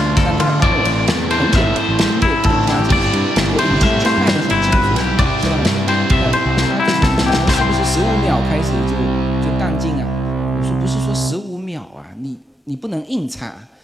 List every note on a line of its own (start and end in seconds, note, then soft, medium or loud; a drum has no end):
0.00 0.40 D2 medium
0.00 0.63 D3 medium
0.00 0.62 A3 medium
0.00 0.62 D4 medium
0.00 0.17 F4 medium
0.00 0.61 F4 medium
0.00 0.61 A4 medium
0.17 0.39 A4 medium
0.17 kick loud
0.17 snare soft
0.17 ride loud
0.40 0.58 D3 loud
0.40 0.62 F4 medium
0.40 ride medium
0.62 0.71 A1 loud
0.62 1.29 A3 loud
0.62 1.32 C4 loud
0.62 1.31 E4 loud
0.62 1.29 A4 loud
0.62 1.08 D5 loud
0.62 kick loud
0.62 ride loud
0.85 1.09 A1 medium
0.85 ride medium
1.08 1.44 E2 loud
1.08 snare loud
1.08 ride loud
1.30 2.89 A3 medium
1.30 2.89 C4 medium
1.30 2.91 E4 medium
1.30 2.89 A4 loud
1.30 1.55 C5 medium
1.30 ride medium
1.52 1.62 A1 loud
1.52 1.77 E5 medium
1.52 kick loud
1.52 snare soft
1.52 ride loud
1.64 1.73 G1 medium
1.76 2.22 C5 medium
1.76 ride medium
1.88 2.06 A1 medium
1.99 snare loud
1.99 ride loud
2.22 2.45 E4 medium
2.22 kick medium
2.22 ride medium
2.44 2.72 A1 loud
2.44 2.68 A4 medium
2.44 kick loud
2.44 ride loud
2.67 2.91 G4 medium
2.67 snare soft
2.67 ride medium
2.78 2.88 A1 medium
2.89 3.08 G1 loud
2.89 3.61 G3 loud
2.89 3.60 C4 loud
2.89 3.59 E4 loud
2.89 3.58 G4 loud
2.89 3.37 D5 loud
2.89 kick loud
2.89 crash loud
3.13 3.22 G2 loud
3.13 ride medium
3.36 3.54 G1 medium
3.36 snare loud
3.36 ride loud
3.58 5.18 G3 medium
3.58 5.19 C4 medium
3.58 5.20 E4 medium
3.58 5.21 G4 medium
3.58 3.83 C5 medium
3.58 ride medium
3.70 3.79 G1 medium
3.81 4.00 A2 loud
3.81 4.05 E5 medium
3.81 kick loud
3.81 snare soft
3.81 ride loud
4.05 4.50 C5 medium
4.05 snare soft
4.05 ride medium
4.17 4.35 G2 medium
4.27 snare loud
4.27 ride medium
4.50 4.96 G1 medium
4.50 4.74 E4 medium
4.50 ride medium
4.72 4.95 B4 medium
4.72 kick loud
4.72 ride loud
4.95 5.14 B1 loud
4.95 5.19 G4 medium
4.95 snare soft
4.95 ride medium
5.18 5.28 C2 loud
5.18 5.87 C3 medium
5.18 5.87 G3 medium
5.18 5.87 C4 loud
5.18 5.87 E4 loud
5.18 5.86 G4 medium
5.18 5.65 D5 loud
5.18 kick loud
5.18 ride loud
5.42 5.66 C2 loud
5.42 snare soft
5.42 ride medium
5.65 6.02 G2 loud
5.65 snare loud
5.65 ride loud
5.87 7.46 C3 medium
5.87 7.47 G3 medium
5.87 7.48 C4 medium
5.87 7.48 E4 medium
5.87 7.47 G4 medium
5.87 6.11 C5 medium
5.87 ride medium
6.09 6.19 C2 loud
6.09 6.33 E5 medium
6.09 kick loud
6.09 ride loud
6.24 6.33 B1 medium
6.33 6.79 C5 medium
6.33 ride medium
6.45 6.64 C2 medium
6.57 snare medium
6.80 7.03 E4 medium
6.88 snare medium
7.02 7.30 C2 medium
7.02 7.26 A4 medium
7.02 kick loud
7.02 snare medium
7.18 snare loud
7.26 7.49 G4 medium
7.33 7.45 C2 medium
7.33 snare medium
7.47 11.24 C2 loud
7.47 11.29 C3 loud
7.47 11.30 G3 loud
7.47 11.30 C4 loud
7.47 7.54 C5 medium
7.47 kick loud
7.47 snare loud
7.51 11.31 E4 loud
7.51 7.61 E5 medium
7.57 11.30 G5 medium
7.61 11.32 C6 medium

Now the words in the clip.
让他帮我很简单，音乐添加进去，我已经交代的很清楚了，是吧？那它就是很简单，那是不是十五秒开始就就淡静啊？我说不是说十五秒啊，你你不能硬插，